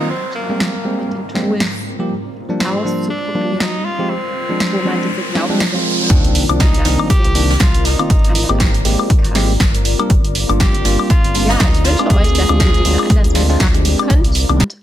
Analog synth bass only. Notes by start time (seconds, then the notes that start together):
6.10 C2
6.49 C2
6.85 C2
7.24 C2
7.60 C2
8.10 G#1
8.49 G#1
8.85 G#1
9.24 G#1
9.60 G1
10.10 G1
10.49 G1
10.85 G1
11.24 G1
11.60 D2
12.10 D2
12.49 D2
12.85 D2
13.24 D2
13.60 D2
14.10 C2
14.49 C2